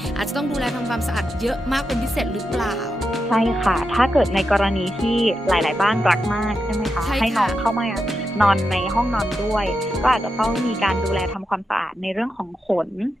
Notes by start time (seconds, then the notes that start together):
Already playing: C#3 F#3 D#4
0.03 D#1 A#3 D#4 F4 F#4 C5 F5, kick, shaker
0.23 shaker
0.51 D#1 A#3 D#4 F4 F#4, shaker
0.55 C#5
0.67 snare, shaker
0.85 shaker
0.97 D#2
1.16 shaker
1.28 kick, shaker
1.46 D#1, shaker
1.59 kick
1.78 shaker
1.90 A#1, snare, shaker
2.08 kick, shaker
2.18 A#3 D#4 F4 F#4 D#5
2.39 shaker
2.49 C#2 A#3 D#4 F4 G#4 C#5 C#7, kick, shaker
2.71 shaker
2.97 C#2 A#3 D#4 G#4 F5
3.01 A#4 C#5, shaker
3.14 snare, shaker
3.33 shaker
3.45 G#1 F#4
3.63 shaker
3.75 F4, kick, shaker
3.93 C#2, shaker
4.24 kick, shaker
4.34 C#2 D#4 F4
4.38 snare, shaker
4.56 shaker
4.87 shaker
4.98 A#1 G#3 A#3 C#4 F4 G#4 C5, kick, shaker
5.18 shaker
5.45 A#1 A#3 C#4 G#4 A#4 F5, shaker
5.49 C#5
5.62 snare, shaker
5.80 shaker
5.93 A#2 F#4
6.11 shaker
6.23 G#4, kick, shaker
6.41 A#1, shaker
6.54 A#4, kick
6.73 shaker
6.85 A#1, snare, shaker
7.03 kick, shaker
7.35 shaker
7.46 F#1 F#3 A#3 C#4 D#4 F#4 C#5, kick, shaker
7.66 shaker
7.93 F#1 A#3 C#4 D#4 F#4, shaker
7.98 D#5
8.09 snare, shaker
8.27 shaker
8.40 F#2 C5
8.58 shaker
8.71 C#5, kick, shaker
8.88 F#1, shaker
9.19 D#5, kick, shaker
9.32 F#1, snare, shaker
9.51 shaker
9.66 A#4
9.81 shaker
9.90 D#1 A#3 D#4 A#4, kick
9.94 C#3 F#3 D#4 F4 F#4 G#4 C5 F5, shaker
10.13 shaker
10.42 D#1 A#3 D#4 F4 F#4 A#4, shaker
10.46 C#5
10.56 C#5, snare, shaker
10.74 shaker
10.87 D#2 A#4
11.06 shaker
11.18 kick, shaker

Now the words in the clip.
อาจจะต้องดูแลทำความสะอาดเยอะมากเป็นพิเศษหรือเปล่าใช่ค่ะ ถ้าเกิดในกรณีที่หลาย ๆ บ้านรักมากใช่ไหมคะใช่ค่ะให้น้องเข้ามานอนในห้องนอนด้วยก็อาจจะต้องมีการดูแลทำความสะอาดในเรื่องของขน